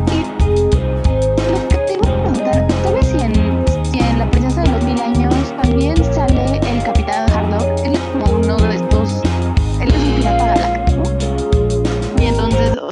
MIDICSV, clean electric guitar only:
0, 0, Header, 1, 2, 480
1, 0, Start_track
1, 0, Key_signature, -4, "minor"
1, 0, Tempo, 654308
1, 1502, Time_signature, 4, 2, 24, 8
1, 9347, End_track
2, 0, Start_track
2, 0, Title_t, "Clean electric guitar"
2, 0, Program_c, 0, 27
2, 52, Note_on_c, 0, 53, 76
2, 56, Note_on_c, 0, 60, 75
2, 65, Note_on_c, 0, 63, 84
2, 68, Note_on_c, 0, 68, 89
2, 286, Note_off_c, 0, 68, 0
2, 295, Note_on_c, 0, 68, 48
2, 297, Note_off_c, 0, 53, 0
2, 299, Note_off_c, 0, 60, 0
2, 300, Note_off_c, 0, 63, 0
2, 308, Note_on_c, 0, 63, 47
2, 321, Note_on_c, 0, 60, 36
2, 525, Note_off_c, 0, 60, 0
2, 526, Note_on_c, 0, 53, 62
2, 533, Note_off_c, 0, 63, 0
2, 534, Note_on_c, 0, 60, 58
2, 538, Note_off_c, 0, 68, 0
2, 542, Note_on_c, 0, 63, 66
2, 549, Note_on_c, 0, 68, 63
2, 759, Note_off_c, 0, 68, 0
2, 768, Note_on_c, 0, 68, 55
2, 774, Note_off_c, 0, 53, 0
2, 775, Note_off_c, 0, 63, 0
2, 778, Note_off_c, 0, 60, 0
2, 784, Note_on_c, 0, 63, 48
2, 794, Note_on_c, 0, 60, 46
2, 1008, Note_off_c, 0, 60, 0
2, 1012, Note_on_c, 0, 53, 75
2, 1013, Note_off_c, 0, 63, 0
2, 1015, Note_off_c, 0, 68, 0
2, 1017, Note_on_c, 0, 60, 75
2, 1022, Note_on_c, 0, 63, 84
2, 1030, Note_on_c, 0, 68, 85
2, 1241, Note_off_c, 0, 68, 0
2, 1250, Note_on_c, 0, 68, 54
2, 1257, Note_off_c, 0, 53, 0
2, 1258, Note_off_c, 0, 63, 0
2, 1260, Note_off_c, 0, 60, 0
2, 1266, Note_on_c, 0, 63, 43
2, 1494, Note_on_c, 0, 53, 75
2, 1496, Note_off_c, 0, 63, 0
2, 1496, Note_off_c, 0, 68, 0
2, 1502, Note_on_c, 0, 60, 76
2, 1505, Note_on_c, 0, 63, 80
2, 1511, Note_on_c, 0, 68, 84
2, 1723, Note_off_c, 0, 68, 0
2, 1732, Note_on_c, 0, 68, 54
2, 1738, Note_off_c, 0, 53, 0
2, 1738, Note_off_c, 0, 63, 0
2, 1742, Note_off_c, 0, 60, 0
2, 1747, Note_on_c, 0, 63, 46
2, 1759, Note_on_c, 0, 60, 40
2, 1977, Note_off_c, 0, 68, 0
2, 1978, Note_off_c, 0, 60, 0
2, 1983, Note_on_c, 0, 53, 77
2, 1985, Note_off_c, 0, 63, 0
2, 1987, Note_on_c, 0, 60, 78
2, 1995, Note_on_c, 0, 63, 69
2, 1999, Note_on_c, 0, 68, 72
2, 2208, Note_off_c, 0, 68, 0
2, 2217, Note_on_c, 0, 68, 53
2, 2220, Note_off_c, 0, 63, 0
2, 2223, Note_off_c, 0, 53, 0
2, 2225, Note_off_c, 0, 60, 0
2, 2229, Note_on_c, 0, 63, 50
2, 2242, Note_on_c, 0, 60, 42
2, 2455, Note_on_c, 0, 53, 55
2, 2458, Note_off_c, 0, 60, 0
2, 2460, Note_off_c, 0, 68, 0
2, 2462, Note_off_c, 0, 63, 0
2, 2467, Note_on_c, 0, 60, 62
2, 2471, Note_on_c, 0, 63, 62
2, 2480, Note_on_c, 0, 68, 70
2, 2682, Note_off_c, 0, 68, 0
2, 2691, Note_on_c, 0, 68, 52
2, 2699, Note_off_c, 0, 53, 0
2, 2702, Note_off_c, 0, 63, 0
2, 2705, Note_off_c, 0, 60, 0
2, 2711, Note_on_c, 0, 63, 48
2, 2721, Note_on_c, 0, 60, 41
2, 2928, Note_off_c, 0, 60, 0
2, 2929, Note_on_c, 0, 53, 76
2, 2932, Note_off_c, 0, 63, 0
2, 2935, Note_off_c, 0, 68, 0
2, 2937, Note_on_c, 0, 60, 76
2, 2940, Note_on_c, 0, 63, 81
2, 2944, Note_on_c, 0, 68, 80
2, 3162, Note_off_c, 0, 68, 0
2, 3171, Note_on_c, 0, 68, 54
2, 3176, Note_off_c, 0, 53, 0
2, 3176, Note_off_c, 0, 63, 0
2, 3180, Note_off_c, 0, 60, 0
2, 3185, Note_on_c, 0, 63, 44
2, 3196, Note_on_c, 0, 60, 47
2, 3406, Note_on_c, 0, 51, 85
2, 3409, Note_off_c, 0, 60, 0
2, 3412, Note_on_c, 0, 58, 91
2, 3415, Note_off_c, 0, 63, 0
2, 3417, Note_off_c, 0, 68, 0
2, 3418, Note_on_c, 0, 61, 95
2, 3425, Note_on_c, 0, 67, 99
2, 3631, Note_off_c, 0, 67, 0
2, 3640, Note_on_c, 0, 67, 63
2, 3647, Note_off_c, 0, 61, 0
2, 3654, Note_off_c, 0, 51, 0
2, 3656, Note_on_c, 0, 61, 53
2, 3657, Note_off_c, 0, 58, 0
2, 3666, Note_on_c, 0, 58, 46
2, 3887, Note_off_c, 0, 58, 0
2, 3889, Note_on_c, 0, 51, 86
2, 3891, Note_off_c, 0, 67, 0
2, 3894, Note_off_c, 0, 61, 0
2, 3896, Note_on_c, 0, 58, 91
2, 3902, Note_on_c, 0, 61, 86
2, 3909, Note_on_c, 0, 67, 84
2, 4122, Note_off_c, 0, 67, 0
2, 4131, Note_on_c, 0, 67, 51
2, 4136, Note_off_c, 0, 51, 0
2, 4136, Note_off_c, 0, 61, 0
2, 4139, Note_off_c, 0, 58, 0
2, 4145, Note_on_c, 0, 61, 48
2, 4156, Note_on_c, 0, 58, 41
2, 4374, Note_off_c, 0, 58, 0
2, 4375, Note_on_c, 0, 51, 54
2, 4376, Note_off_c, 0, 67, 0
2, 4383, Note_off_c, 0, 61, 0
2, 4383, Note_on_c, 0, 58, 58
2, 4392, Note_on_c, 0, 61, 67
2, 4402, Note_on_c, 0, 67, 59
2, 4610, Note_off_c, 0, 67, 0
2, 4619, Note_off_c, 0, 51, 0
2, 4619, Note_on_c, 0, 67, 57
2, 4623, Note_off_c, 0, 58, 0
2, 4624, Note_off_c, 0, 61, 0
2, 4633, Note_on_c, 0, 61, 47
2, 4643, Note_on_c, 0, 58, 44
2, 4860, Note_off_c, 0, 58, 0
2, 4861, Note_off_c, 0, 67, 0
2, 4863, Note_on_c, 0, 51, 75
2, 4865, Note_off_c, 0, 61, 0
2, 4869, Note_on_c, 0, 58, 77
2, 4874, Note_on_c, 0, 61, 86
2, 4881, Note_on_c, 0, 67, 91
2, 5082, Note_off_c, 0, 67, 0
2, 5091, Note_on_c, 0, 67, 51
2, 5099, Note_off_c, 0, 61, 0
2, 5103, Note_off_c, 0, 51, 0
2, 5106, Note_off_c, 0, 58, 0
2, 5108, Note_on_c, 0, 61, 47
2, 5117, Note_on_c, 0, 58, 38
2, 5337, Note_off_c, 0, 67, 0
2, 5337, Note_on_c, 0, 53, 80
2, 5339, Note_off_c, 0, 58, 0
2, 5342, Note_on_c, 0, 60, 91
2, 5345, Note_off_c, 0, 61, 0
2, 5349, Note_on_c, 0, 63, 88
2, 5355, Note_on_c, 0, 68, 97
2, 5564, Note_off_c, 0, 68, 0
2, 5573, Note_on_c, 0, 68, 45
2, 5577, Note_off_c, 0, 63, 0
2, 5580, Note_off_c, 0, 53, 0
2, 5582, Note_off_c, 0, 60, 0
2, 5586, Note_on_c, 0, 63, 53
2, 5816, Note_on_c, 0, 53, 64
2, 5817, Note_off_c, 0, 63, 0
2, 5817, Note_off_c, 0, 68, 0
2, 5822, Note_on_c, 0, 60, 77
2, 5826, Note_on_c, 0, 63, 78
2, 5833, Note_on_c, 0, 68, 75
2, 6041, Note_off_c, 0, 68, 0
2, 6050, Note_on_c, 0, 68, 52
2, 6056, Note_off_c, 0, 63, 0
2, 6059, Note_off_c, 0, 53, 0
2, 6062, Note_off_c, 0, 60, 0
2, 6065, Note_on_c, 0, 63, 45
2, 6076, Note_on_c, 0, 60, 47
2, 6287, Note_on_c, 0, 53, 52
2, 6291, Note_off_c, 0, 60, 0
2, 6296, Note_off_c, 0, 68, 0
2, 6298, Note_off_c, 0, 63, 0
2, 6299, Note_on_c, 0, 60, 59
2, 6307, Note_on_c, 0, 63, 60
2, 6315, Note_on_c, 0, 68, 69
2, 6511, Note_off_c, 0, 68, 0
2, 6520, Note_on_c, 0, 68, 52
2, 6527, Note_off_c, 0, 63, 0
2, 6534, Note_off_c, 0, 53, 0
2, 6536, Note_on_c, 0, 63, 47
2, 6538, Note_off_c, 0, 60, 0
2, 6547, Note_on_c, 0, 60, 46
2, 6769, Note_off_c, 0, 60, 0
2, 6770, Note_off_c, 0, 68, 0
2, 6770, Note_on_c, 0, 53, 76
2, 6776, Note_off_c, 0, 63, 0
2, 6778, Note_on_c, 0, 60, 74
2, 6785, Note_on_c, 0, 63, 71
2, 6789, Note_on_c, 0, 68, 80
2, 7005, Note_off_c, 0, 68, 0
2, 7014, Note_on_c, 0, 68, 53
2, 7016, Note_off_c, 0, 53, 0
2, 7017, Note_off_c, 0, 63, 0
2, 7020, Note_off_c, 0, 60, 0
2, 7026, Note_on_c, 0, 63, 51
2, 7039, Note_on_c, 0, 60, 47
2, 7245, Note_on_c, 0, 46, 89
2, 7254, Note_on_c, 0, 56, 98
2, 7257, Note_off_c, 0, 60, 0
2, 7257, Note_off_c, 0, 68, 0
2, 7260, Note_on_c, 0, 61, 93
2, 7261, Note_off_c, 0, 63, 0
2, 7264, Note_on_c, 0, 65, 92
2, 7489, Note_off_c, 0, 65, 0
2, 7493, Note_off_c, 0, 46, 0
2, 7497, Note_off_c, 0, 56, 0
2, 7498, Note_on_c, 0, 65, 53
2, 7500, Note_off_c, 0, 61, 0
2, 7511, Note_on_c, 0, 61, 46
2, 7524, Note_on_c, 0, 56, 42
2, 7734, Note_off_c, 0, 56, 0
2, 7736, Note_on_c, 0, 46, 72
2, 7739, Note_off_c, 0, 61, 0
2, 7739, Note_off_c, 0, 65, 0
2, 7743, Note_on_c, 0, 56, 71
2, 7748, Note_on_c, 0, 61, 75
2, 7752, Note_on_c, 0, 65, 75
2, 7966, Note_off_c, 0, 65, 0
2, 7975, Note_on_c, 0, 65, 49
2, 7978, Note_off_c, 0, 46, 0
2, 7981, Note_off_c, 0, 56, 0
2, 7982, Note_off_c, 0, 61, 0
2, 7991, Note_on_c, 0, 61, 52
2, 8001, Note_on_c, 0, 56, 39
2, 8205, Note_off_c, 0, 56, 0
2, 8206, Note_on_c, 0, 46, 58
2, 8214, Note_on_c, 0, 56, 64
2, 8216, Note_off_c, 0, 61, 0
2, 8217, Note_off_c, 0, 65, 0
2, 8225, Note_on_c, 0, 61, 64
2, 8232, Note_on_c, 0, 65, 61
2, 8440, Note_off_c, 0, 65, 0
2, 8449, Note_on_c, 0, 65, 52
2, 8453, Note_off_c, 0, 46, 0
2, 8455, Note_off_c, 0, 61, 0
2, 8457, Note_off_c, 0, 56, 0
2, 8464, Note_on_c, 0, 61, 49
2, 8478, Note_on_c, 0, 56, 46
2, 8689, Note_on_c, 0, 46, 73
2, 8690, Note_off_c, 0, 56, 0
2, 8694, Note_off_c, 0, 65, 0
2, 8697, Note_off_c, 0, 61, 0
2, 8699, Note_on_c, 0, 56, 80
2, 8706, Note_on_c, 0, 61, 84
2, 8711, Note_on_c, 0, 65, 83
2, 8934, Note_off_c, 0, 46, 0
2, 8934, Note_on_c, 0, 70, 53
2, 8939, Note_off_c, 0, 56, 0
2, 8942, Note_off_c, 0, 61, 0
2, 8945, Note_off_c, 0, 65, 0
2, 8948, Note_on_c, 0, 67, 42
2, 8962, Note_on_c, 0, 60, 39
2, 9166, Note_off_c, 0, 60, 0
2, 9168, Note_on_c, 0, 56, 79
2, 9174, Note_off_c, 0, 67, 0
2, 9175, Note_on_c, 0, 60, 82
2, 9176, Note_off_c, 0, 70, 0
2, 9183, Note_on_c, 0, 67, 79
2, 9184, Note_on_c, 0, 70, 86
2, 9347, Note_off_c, 0, 56, 0
2, 9347, Note_off_c, 0, 60, 0
2, 9347, Note_off_c, 0, 67, 0
2, 9347, Note_off_c, 0, 70, 0
2, 9347, End_track
0, 0, End_of_file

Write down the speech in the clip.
y lo que te iba a preguntar, ¿sabes si en, si en La Princesa de los Mil Años también sale el Capitán Harlock? Él es como uno de estos, él es un pirata galáctico. Y entonces, o